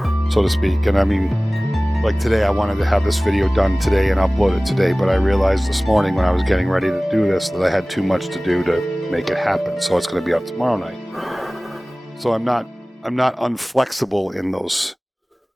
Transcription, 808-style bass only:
X:1
M:4/4
L:1/16
Q:1/4=142
K:Dm
V:1 name="808-style bass" clef=bass
D,,4 D,,2 D,,4 E,, D,, A,,3 D, | D,,8 E,, D,, D,,4 E,, D,, | C,,3 B,,, C,,2 C,,6 C,4 | C,,8 E,2 C,,4 C,2 |
z16 | z16 | z16 | z16 |]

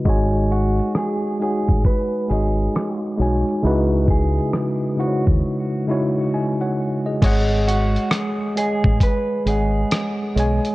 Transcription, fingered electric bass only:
X:1
M:4/4
L:1/16
Q:"Swing 16ths" 1/4=67
K:G#phr
V:1 name="Fingered electric bass" clef=bass
G,,,4 z3 A,,, z2 G,,,2 z2 B,,, z | C,,4 z3 D,, z8 | G,,,4 z3 A,,, z2 G,,,2 z2 B,,, z |]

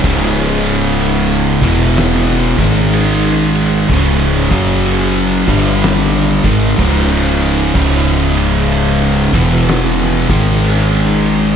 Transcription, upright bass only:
X:1
M:4/4
L:1/8
Q:"Swing" 1/4=62
K:C#m
V:1 name="Upright bass" clef=bass
C,,,3 E,,,2 G,,,3 | C,,, F,,,2 =G,,,2 ^G,,, C,,,2 | C,,,3 E,,,2 G,,,3 |]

